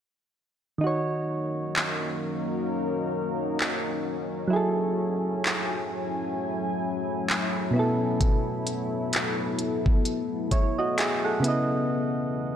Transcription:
0.78 D#3 F#3 A#3 C#4 D#4 A#4
0.84 F#4 C#5
1.76 clap
3.60 clap
4.47 F#3 A3 E4 G#5
4.53 G#4 A4
5.45 clap
7.30 clap
7.71 B2 B3 A4
7.76 E4 A4
8.21 kick, closed hi-hat
8.67 closed hi-hat
9.13 clap, closed hi-hat
9.59 closed hi-hat
9.86 kick
10.05 closed hi-hat
10.51 E4 C#5, kick, closed hi-hat
10.78 F#4 D#5
10.98 G#4 E5, clap, closed hi-hat
11.24 A4 F#5
11.40 C#3 B3
11.44 E3 C#4 E4 G#4 D#5, closed hi-hat
11.48 D#5

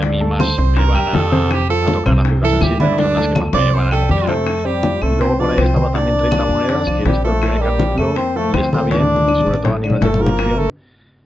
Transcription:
Already playing: D2
0.02 D3 D4 D5, high bongo, high conga
0.21 A3 A4 A5, high bongo, high conga
0.40 C5, high bongo, high conga, claves
0.58 C2 C4 C5 C6, high bongo, high conga
0.77 A#4, high bongo, high conga
0.94 E2 G3 G4 G5, high conga, claves
1.13 F2 A4, high bongo, low bongo, high conga
1.32 C3 C4 C5, high bongo, high conga
1.51 G4, high bongo, high conga, claves
1.69 F3 F4 A4 F5, high bongo, high conga
1.88 high bongo, high conga
2.05 C2 C3 C4 C5, high bongo, high conga, low conga, claves
2.24 high bongo, high conga
2.42 E3 E4 A4 E5, high conga
2.61 D2 G4, high bongo, low bongo, high conga, claves
2.80 D3 D4 E4 D5, high bongo, high conga
2.98 D3 D4 D5, high bongo, high conga
3.17 A3 A4 A5, high bongo, high conga
3.35 low bongo, high conga, claves
3.53 C2 C4 C5 D5 C6, low bongo, high conga
3.73 C5, high conga
3.91 G3 G4 A4 G5, high conga, claves
4.09 F2 G3 G4, high conga
4.27 C3 A3 C4 A4 C5, low bongo
4.46 high bongo, high conga, claves
4.65 G3 C4 G4 C5, high conga
4.83 F3 F4, high bongo, high conga
5.02 C2 A3 C4 A4 C5, high conga, claves
5.20 C4 C5, high bongo, high conga
5.39 F3 D4 F4 D5, high conga
5.57 C2 C4 C5, high bongo, low bongo, high conga, claves
5.76 C4 C5, high conga
5.95 C3 C4 D4 D5, high bongo, high conga
6.13 high bongo, high conga
6.31 G3 G4, high bongo, high conga, claves
6.49 F2, high conga
6.68 C4 C5, high bongo, high conga
6.87 C2 F3 F4, high bongo, high conga, claves
7.05 A#1 G3 C4 G4 C5, high bongo, low bongo, high conga
7.24 F3 A3 F4 A4, high bongo, high conga
7.42 high bongo, high conga, claves
7.61 G3 A#3 G4 A#4, high conga
7.79 F3 F4, high bongo, high conga
7.98 F2 A3 A#3 A4 A#4, high conga, claves
8.16 C4 C5, high bongo, high conga
8.36 F3 A3 F4 A4, high conga
8.54 D2 C4 C5, high bongo, low bongo, high conga, claves
8.72 A3 C4 A4 C5, high conga
8.91 A2 A3 D4 D5, high bongo, high conga
9.03 high conga
9.09 high bongo
9.16 high conga
9.28 D3 D4, high bongo, claves
9.41 high conga
9.46 A1
9.54 high conga
9.65 A3 A4, high bongo, low conga
9.83 D3 D4, high bongo, claves
9.90 low conga
10.01 G1 A3 A4, high bongo, low bongo, low conga
10.14 low conga
10.20 F3 A#3 F4 A#4, high bongo
10.26 low conga
10.39 high bongo, high conga, claves
10.57 A3 A#3 A4 A#4, high conga

